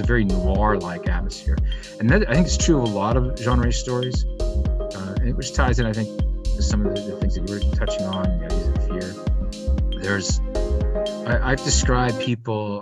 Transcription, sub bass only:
X:1
M:4/4
L:1/16
Q:"Swing 16ths" 1/4=117
K:Fm
V:1 name="Sub bass" clef=bass
z2 F,,, C,, z4 z F,,, z C,, z4 | z2 F,,, C,, z4 z F,,, z C,, z4 | z2 F,,, C,, z4 z F,,, z C,, z4 | z2 F,,, C,, z4 z F,,, z C,, z4 |
z2 F,,, C,, z4 z F,,, z C,, z4 | z2 F,,, C,, z4 z F,,, z C,, z4 |]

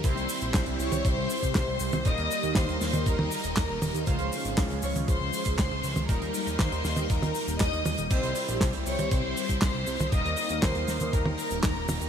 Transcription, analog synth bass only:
X:1
M:4/4
L:1/16
Q:1/4=119
K:Ebmix
V:1 name="Analog synth bass" clef=bass
C,, C,, z B,,, C,, C,, C,, C,, C,, C,, z C,, C,, C,, C,, C,, | E,,, E,, z E,, E,, E,, E,, E,, E,, E,, z E,,, E,, E,,, E,,, E,, | D,, D,, z A,,, D,, D,, D,, D,, D,, D,, z D,, D,, D,, D,, D,, | E,,, E,, z E,, E,, E,, E,, E,, E,, E,, z E,,, E,, E,, E,, E,,, |
C,, C,, z B,,, C,, C,, C,, C,, C,, C,, z C,, C,, C,, C,, C,, | E,,, E,, z E,, E,, E,, E,, E,, E,, E,, z E,,, E,, E,,, E,,, E,, |]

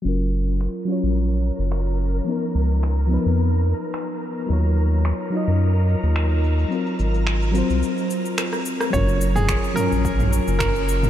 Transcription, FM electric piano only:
X:1
M:4/4
L:1/8
Q:"Swing 16ths" 1/4=108
K:F#
V:1 name="FM electric piano"
[F,CEA]3 [F,CEc]4- [F,CEc] | [E,B,DA]3 [E,B,DB]4- [E,B,DB] | [F,DEc]3 [F,DEd]4- [F,DEd] | [F,^B,EA]3 [F,B,E^B]4- [F,B,EB] |
[F,CEA]3 [F,CEc]4- [F,CEc] |]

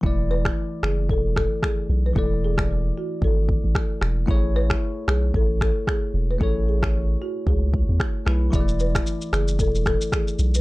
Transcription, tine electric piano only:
X:1
M:4/4
L:1/8
Q:"Swing 16ths" 1/4=113
K:Emix
V:1 name="Tine electric piano"
[E,A,Ed]8 | [E,A,Ed]8 | [A,EGc]8 | [A,EGc]6- [A,EGc] [A,EGB] |
[E,A,EGd]8 |]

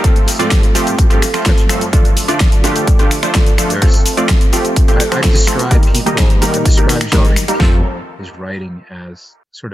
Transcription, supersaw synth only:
X:1
M:4/4
L:1/16
Q:1/4=127
K:Fmix
V:1 name="Supersaw synth"
[F,A,CFA]3 [F,A,CFd]2 z [F,A,CFG]3 [F,A,CFG] z [F,A,CFc] z2 [F,A,CFA] z | [F,A,DFA]3 [F,A,DFd]2 z [F,A,DFG]3 [F,A,DFG] z [F,A,DFc] z2 [F,A,DFA] z | [F,A,CFA]3 [F,A,CFd]2 z [F,A,CFG]3 [F,A,CFG] z [F,A,CFc] z2 [F,A,CFA] z | [G,B,EGB]3 [G,B,EGe]2 z [G,B,EGB]3 [G,B,EGB] z2 [G,B,EGB] z2 [G,B,EGB] |
[F,A,CFA]2 z12 z2 |]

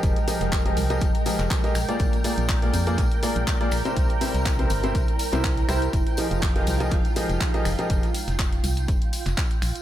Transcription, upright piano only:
X:1
M:4/4
L:1/16
Q:"Swing 16ths" 1/4=122
K:Fdor
V:1 name="Upright piano"
[F,GABe] z [F,GABe]3 [F,GABe]2 [F,GABe] z2 [F,GABe]3 [GABe] z [B,FABd]- | [B,FABd] z [B,FABd]3 [B,FABd]2 [B,FABd] z2 [B,FABd]3 [B,FABd] z [C,=EGBc]- | [C,=EGBc] z [C,EGBc]3 [C,EGBc]2 [C,EGBc] z3 [C,EGBc] z2 [EGBc]2 | z2 [F,GABe]3 [F,GABe]2 [F,GABe] z2 [F,GABe]3 [F,GABe] z [F,GABe]- |
[F,GABe] z12 z3 |]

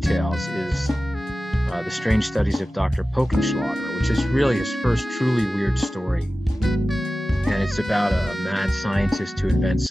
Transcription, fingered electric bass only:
X:1
M:4/4
L:1/16
Q:"Swing 16ths" 1/4=73
K:Abdor
V:1 name="Fingered electric bass" clef=bass
E,,2 z D,,3 z C,, z3 D,, z D,, C,,2 | D,,2 z C,,3 z B,,, z3 C,, z C,, G,,,2 | A,,,2 z G,,,3 z F,,, z3 G,,, z G,,, =B,,,2 |]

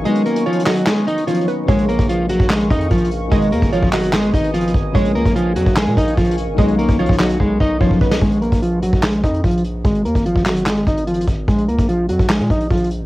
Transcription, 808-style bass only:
X:1
M:4/4
L:1/16
Q:1/4=147
K:Bbphr
V:1 name="808-style bass" clef=bass
z16 | B,,,3 B,,,4 B,,,3 F,,2 B,,,4 | A,,,2 E,, A,,,2 A,,,4- A,,, A,,,4 A,,,2 | B,,,2 D,, B,,,3 F,, B,,,2 B,, B,,,2 B,,,3 A,,, |
=B,,,3 B,,,2 B,,,3 B,,,2 B,,,2 B,,,4 | B,,,3 B,,,4 B,,,3 F,,2 B,,,4 | A,,,2 E,, A,,,2 A,,,4- A,,, A,,,4 A,,,2 | B,,,2 D,, B,,,3 F,, B,,,2 B,, B,,,2 B,,,3 A,,, |]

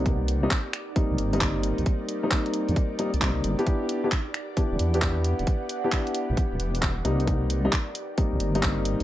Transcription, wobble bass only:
X:1
M:4/4
L:1/16
Q:"Swing 16ths" 1/4=133
K:Clyd
V:1 name="Wobble bass" clef=bass
C,,4 z4 z C,, G,,,4- G,,, C,, | z6 z =F,, z3 C,,3 G,,, z | z8 z E,,, E,,4- E,, E,,, | z6 z A,,, z D,,, E,,,4 C,,2- |
C,,4 z4 z C,, G,,,4- G,,, C,, |]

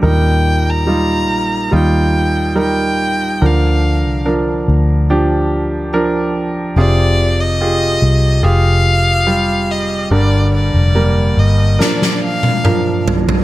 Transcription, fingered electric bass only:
X:1
M:4/4
L:1/16
Q:1/4=71
K:Eb
V:1 name="Fingered electric bass" clef=bass
E,,6 B,,,2 E,,8 | D,,3 C,,3 D,,8- D,,2 | F,,,6 C,,2 F,,,8 | G,,,3 F,,,3 G,,,2 z8 |]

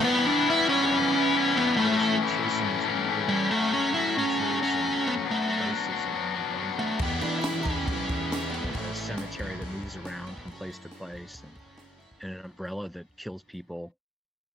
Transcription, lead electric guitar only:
X:1
M:4/4
L:1/8
Q:1/4=138
K:Edor
V:1 name="Lead electric guitar"
B, D E C4 B, | A,2 z4 z G, | A, C E C2 C2 B, | A,2 z4 z A, |
B, D E C4 B, | A,2 z4 z B, | C E2 D C C2 E | D6- D z |]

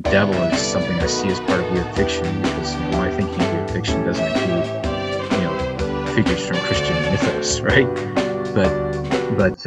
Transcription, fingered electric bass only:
X:1
M:4/4
L:1/8
Q:"Swing" 1/4=126
K:G
V:1 name="Fingered electric bass" clef=bass
G,,, B,,, C,,2 B,,,2 A,,,2 | E,, G,, D,,2 E,,2 G,, A,, | A,,, B,,, A,,,2 G,,,2 B,,, C,, | D,, C,, B,,,2 D,,2 B,,, A,,, |
G,,, A,,, B,,,2 D,,2 B,,, _B,,, |]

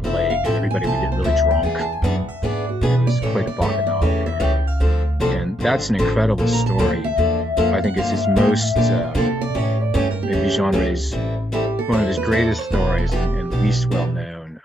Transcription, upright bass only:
X:1
M:4/4
L:1/8
Q:"Swing" 1/4=151
K:Aphr
V:1 name="Upright bass" clef=bass
F,,,2 A,,,2 C,,2 D,,2 | E,,2 ^F,, z ^G,,2 =B,,2 | A,, z G,,2 E,,2 ^C,,2 | D,,2 C,, z G,,,2 A,,,2 |
B,,,2 D,,2 E,,2 F,,2 | G,,2 A,,2 B,, z C,2 | A,,2 G,,2 E,,2 ^C,,2 | [K:Am] A,,,4 E,,4 |
E,,,4 B,,,4 |]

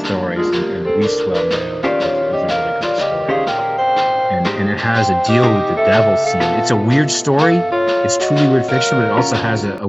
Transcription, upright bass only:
X:1
M:4/4
L:1/8
Q:"Swing" 1/4=123
K:Ablyd
V:1 name="Upright bass" clef=bass
E,,2 D,,2 C,, z B,,,2 | E,,2 C,,2 _D,,2 B,,,2 | A,,,2 A,,2 G,,2 C,2 | _D,2 _C,2 =A,,2 G,,2 |
_G,,2 F,,2 E,,2 _D,, z |]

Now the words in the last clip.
stories and, and least well known of, of the really great stories. And and it has a deal with the devil scene. It's a weird story. It's truly weird fiction, but it also has a, a